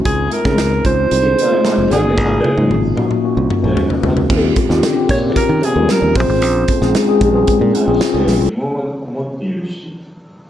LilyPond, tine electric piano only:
\new Staff \with { instrumentName = "Tine electric piano" } { \time 4/4 \key ees \dorian \tempo 4 = 113 << { r1 | r2. r16 <bes ges'>16 <c' aes'>16 <des' bes'>16~ | <des' bes'>16 r2. r8. | r1 | } \\ { <aes ees' f'>8 r16 <aes c' ees' aes'>8 r16 <aes c' ees' f'>16 r16 <aes c' ees' aes'>8 r16 <aes c' ees' f'>8 r16 <bes des' ees' ges'>8~ | <bes des' ees' ges'>8 r16 <bes des' ees' f'>8 r16 <bes des' ees' ges'>16 r16 <bes des' ees' ges'>8 r16 <bes des' ees' ges'>16 r4 | <c' des' f' g'>8 r16 <c' des' f' g'>16 r16 <c' des' f' g'>16 r16 <c' des' f' g'>8 r8 <c' des' f' bes'>16 r16 <c' des' f' g'>16 <c' des' f' aes'>8~ | <c' des' f' aes'>8 r16 <c' des' f' aes'>16 r16 <c' des' f' aes'>16 r16 <c' des' f' aes'>8 r8 <c' des' f' aes'>16 r16 <c' des' f' aes'>8 r16 | } >> }